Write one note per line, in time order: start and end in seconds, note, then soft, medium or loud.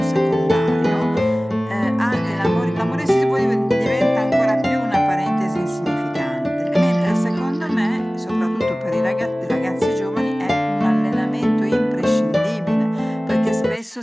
0.00 0.47 E3 medium
0.00 0.50 A3 medium
0.00 0.50 C4 medium
0.00 0.50 D4 soft
0.00 0.16 E5 medium
0.15 0.49 G4 medium
0.15 0.32 C5 medium
0.32 0.48 A4 medium
0.50 1.15 E3 medium
0.50 0.82 A4 medium
0.68 1.00 B3 medium
0.84 1.17 G#3 medium
0.84 1.16 B4 medium
1.01 1.17 B3 medium
1.17 3.03 A2 medium
1.17 2.09 C5 medium
1.51 2.45 A3 medium
1.82 2.77 C4 soft
2.12 2.75 E3 medium
2.12 2.43 B4 medium
2.44 3.08 F3 soft
2.44 3.05 A4 medium
2.76 3.07 E3 medium
3.08 4.89 C3 medium
3.08 3.67 G4 medium
3.38 4.30 A3 medium
3.71 4.62 E4 medium
3.71 3.85 B4 medium
3.86 4.00 C5 medium
4.01 4.63 C4 medium
4.01 4.29 D5 medium
4.32 4.94 D4 soft
4.32 4.61 E5 medium
4.64 4.94 C4 soft
4.64 4.93 F5 medium
4.94 6.73 D3 medium
4.94 5.82 G5 medium
5.26 6.18 A3 soft
5.55 6.44 F4 medium
5.86 6.44 D4 medium
5.86 6.15 F5 medium
6.15 6.75 E4 soft
6.15 6.73 E5 medium
6.45 6.75 D4 soft
6.75 8.54 F3 medium
6.75 7.33 D5 medium
7.07 7.68 A3 soft
7.37 8.28 F4 medium
7.69 8.28 A3 soft
7.98 8.59 B3 soft
8.29 8.59 A3 soft
8.61 10.47 C3 medium
8.61 9.48 C5 medium
8.92 9.83 A3 soft
9.21 10.15 E4 medium
9.50 9.81 C4 medium
9.50 9.80 B4 medium
9.82 10.50 D4 soft
9.82 10.47 A4 medium
10.16 10.49 C4 medium
10.49 12.31 D3 medium
10.49 11.39 F5 medium
10.80 11.41 A3 medium
11.12 11.72 B3 soft
11.42 12.02 A3 soft
11.42 11.72 A4 medium
11.72 12.33 B3 soft
11.72 12.02 B4 medium
12.03 12.34 A3 soft
12.03 12.33 C5 medium
12.34 13.59 E3 medium
12.34 13.26 D5 medium
12.67 13.28 A3 soft
12.98 13.63 C4 soft
13.29 13.63 A3 soft
13.29 13.46 C5 medium
13.47 13.63 A4 medium
13.64 13.77 E3 medium
13.64 13.77 B4 medium